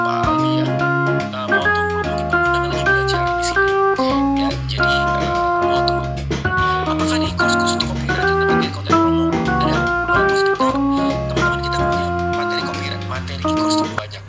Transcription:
0.00 0.36 A#2 medium
0.00 0.24 F4 medium
0.23 0.64 D#4 medium
0.23 kick medium
0.23 ride medium
0.37 0.78 C3 medium
0.37 hi-hat pedal medium
0.66 0.78 G#3 medium
0.66 0.79 C#4 soft
0.66 0.79 F4 medium
0.66 ride soft
0.78 1.19 C#3 medium
0.78 1.18 F4 medium
0.78 ride medium
1.06 1.19 G#3 medium
1.06 1.19 C#4 medium
1.06 1.20 F4 medium
1.06 ride soft
1.20 1.60 G#2 medium
1.20 hi-hat pedal soft
1.20 ride medium
1.48 1.60 G#3 medium
1.48 1.60 C#4 medium
1.48 1.61 F4 medium
1.48 ride soft
1.52 1.57 G4 medium
1.61 2.01 F2 medium
1.61 ride medium
1.65 2.02 G#4 medium
1.90 ride soft
2.03 2.43 D#2 medium
2.03 2.28 G#3 medium
2.03 2.29 C#4 medium
2.03 2.29 F4 medium
2.03 hi-hat pedal soft
2.03 ride medium
2.31 2.70 F4 medium
2.31 ride soft
2.45 2.84 C#2 medium
2.45 ride medium
2.72 2.84 G#3 medium
2.72 2.84 C#4 medium
2.72 2.85 F4 medium
2.72 snare soft
2.72 ride soft
2.85 3.25 C2 medium
2.85 3.14 G4 medium
2.85 hi-hat pedal soft
2.85 ride medium
3.13 3.52 F4 medium
3.13 ride soft
3.26 3.67 A#1 medium
3.26 ride medium
3.54 3.94 G4 medium
3.54 ride soft
3.67 4.08 G#1 medium
3.67 hi-hat pedal soft
3.67 ride medium
3.96 4.11 C4 medium
3.96 ride soft
4.09 4.49 A#1 medium
4.09 4.49 C#4 medium
4.09 ride medium
4.36 ride soft
4.51 4.91 C2 medium
4.51 hi-hat pedal medium
4.51 ride medium
4.78 5.30 G#3 medium
4.78 5.31 C#4 medium
4.78 5.31 F4 medium
4.78 5.99 F4 medium
4.78 ride soft
4.91 5.31 C#2 medium
4.91 ride medium
5.06 snare soft
5.20 snare soft
5.20 ride soft
5.32 5.46 A#1 medium
5.32 hi-hat pedal soft
5.32 ride medium
5.46 5.60 G#1 soft
5.60 5.73 F1 medium
5.60 6.13 G#3 medium
5.60 6.13 C#4 medium
5.60 6.14 F4 medium
5.60 ride soft
5.75 6.14 C2 medium
5.75 ride soft
6.04 ride soft
6.15 6.41 C#2 medium
6.15 hi-hat pedal medium
6.30 snare soft
6.42 6.49 C#2 soft
6.42 6.82 F#4 medium
6.42 floor tom medium
6.57 6.97 D#2 medium
6.57 kick medium
6.57 crash medium
6.86 7.24 D#4 medium
6.86 ride soft
6.97 7.38 F2 medium
6.97 snare soft
6.97 hi-hat pedal soft
6.97 ride medium
7.26 kick soft
7.26 ride soft
7.39 7.79 F#2 medium
7.39 8.03 D#3 medium
7.39 8.04 A#3 medium
7.39 8.04 C#4 medium
7.39 7.78 F4 medium
7.39 ride soft
7.67 ride soft
7.81 8.21 C#2 medium
7.81 hi-hat pedal medium
7.81 ride medium
7.95 snare soft
8.09 8.13 F#4 medium
8.09 snare soft
8.09 ride soft
8.18 8.47 E2 medium
8.18 8.22 F#4 medium
8.18 ride medium
8.23 8.61 G4 loud
8.49 8.57 E2 soft
8.49 8.61 E3 medium
8.49 8.61 A#3 medium
8.49 8.62 C#4 medium
8.49 8.62 G4 medium
8.49 ride soft
8.62 9.03 G2 medium
8.62 hi-hat pedal soft
8.62 ride medium
8.89 9.30 E4 medium
8.89 snare medium
8.89 ride medium
9.04 9.30 E2 medium
9.31 9.39 E2 soft
9.31 9.84 E3 medium
9.31 9.84 A#3 medium
9.31 9.84 C#4 medium
9.31 9.84 G4 medium
9.31 snare soft
9.31 ride soft
9.44 9.85 C#2 medium
9.44 9.65 F#4 medium
9.44 hi-hat pedal soft
9.44 ride medium
9.65 9.73 D#4 medium
9.73 10.04 F4 medium
9.73 snare soft
9.73 ride soft
9.86 10.26 A#1 medium
9.86 ride medium
10.08 10.16 F4 medium
10.14 10.26 F3 medium
10.14 10.27 G#3 medium
10.14 10.27 C#4 medium
10.14 10.53 G4 loud
10.14 kick medium
10.14 ride soft
10.28 10.68 G#1 medium
10.28 hi-hat pedal soft
10.28 ride medium
10.55 ride soft
10.60 10.70 C4 medium
10.69 10.94 A#1 medium
10.69 ride soft
10.74 11.10 C#4 medium
10.96 11.03 A#1 soft
10.96 11.49 F3 soft
10.96 11.49 G#3 medium
10.96 11.49 C#4 medium
10.96 ride soft
11.09 11.50 C2 medium
11.09 hi-hat pedal medium
11.09 ride medium
11.37 snare medium
11.37 ride medium
11.42 12.59 F4 medium
11.50 11.91 C#2 medium
11.78 11.91 F3 medium
11.78 11.91 G#3 medium
11.78 11.91 C#4 medium
11.78 kick soft
11.78 ride soft
11.92 12.32 F2 medium
11.92 hi-hat pedal soft
11.92 ride medium
12.19 ride soft
12.32 12.58 G#2 medium
12.32 ride medium
12.59 12.66 G#2 soft
12.59 13.13 F3 medium
12.59 13.13 C#4 medium
12.59 ride soft
12.72 13.13 G2 medium
12.72 hi-hat pedal medium
12.72 ride medium
13.01 ride soft
13.13 13.54 F2 medium
13.13 ride medium
13.42 13.82 D#4 medium
13.42 ride soft
13.55 13.95 A2 medium
13.55 hi-hat pedal medium
13.55 ride medium
13.84 snare soft
13.84 ride soft

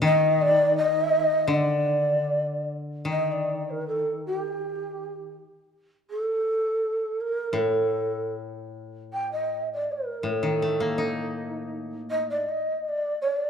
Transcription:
0.02 2.29 D#3 medium
0.02 0.42 D#5 loud
0.41 0.76 D5 loud
0.77 1.55 D#5 loud
1.48 3.86 D3 medium
1.53 2.71 D5 medium
3.05 5.35 D#3 soft
3.10 3.33 D#5 medium
3.31 3.71 D5 medium
3.70 3.87 A#4 medium
3.87 4.23 A4 medium
4.26 4.37 F#4 medium
4.37 5.33 G4 medium
6.10 7.21 A4 medium
7.20 7.59 A#4 medium
7.53 9.86 A2 medium
7.57 8.33 A4 medium
9.13 9.30 G5 medium
9.31 9.67 D#5 medium
9.73 9.93 D5 medium
9.91 10.32 A#4 medium
10.23 12.45 A2 soft
10.30 11.38 A4 medium
10.43 11.90 D#3 soft
10.62 12.09 A3 soft
10.80 12.27 A#3 soft
10.98 12.45 D#4 soft
12.10 12.27 D#5 medium
12.29 12.50 D5 medium
12.48 12.84 D#5 medium
12.84 12.89 D#5 medium
12.88 13.19 D5 medium
13.21 13.37 C#5 medium
13.37 13.49 D5 medium

